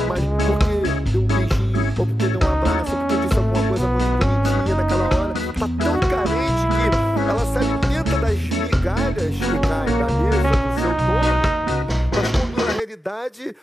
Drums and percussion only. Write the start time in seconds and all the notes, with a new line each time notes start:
0.16 closed hi-hat
0.39 closed hi-hat
0.61 kick, cross-stick, closed hi-hat
0.85 closed hi-hat
1.06 closed hi-hat
1.29 closed hi-hat
1.51 kick, cross-stick, closed hi-hat
1.75 open hi-hat
1.96 closed hi-hat
2.19 closed hi-hat
2.41 kick, cross-stick, closed hi-hat
2.65 closed hi-hat
2.86 closed hi-hat
3.09 closed hi-hat
3.31 kick, cross-stick, closed hi-hat
3.55 closed hi-hat
3.76 closed hi-hat
3.99 closed hi-hat
4.21 kick, cross-stick, closed hi-hat
4.45 closed hi-hat
4.66 closed hi-hat
4.89 closed hi-hat
5.11 kick, cross-stick, closed hi-hat
5.35 closed hi-hat
5.57 closed hi-hat
5.81 closed hi-hat
6.02 kick, cross-stick, closed hi-hat
6.26 closed hi-hat
6.47 closed hi-hat
6.71 closed hi-hat
6.92 kick, cross-stick, closed hi-hat
7.17 open hi-hat
7.38 closed hi-hat
7.61 closed hi-hat
7.83 kick, cross-stick, closed hi-hat
8.06 closed hi-hat
8.28 closed hi-hat
8.51 closed hi-hat
8.72 kick, cross-stick, closed hi-hat
8.97 closed hi-hat
9.18 closed hi-hat
9.42 closed hi-hat
9.63 kick, cross-stick, closed hi-hat
9.87 closed hi-hat
10.08 closed hi-hat
10.32 closed hi-hat
10.53 kick, cross-stick, closed hi-hat
10.77 closed hi-hat
10.99 closed hi-hat
11.22 closed hi-hat
11.44 kick, cross-stick, closed hi-hat
11.68 closed hi-hat
11.89 snare
12.12 snare
12.23 snare
12.34 kick, snare
12.57 snare
12.68 snare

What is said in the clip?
mas porque deu um beijinho, ou porque deu um abraço, ou porque disse alguma coisa muito bonitinha naquela hora, está tão carente que ela se alimenta das migalhas que caem da mesa do seu dono, mas quando na realidade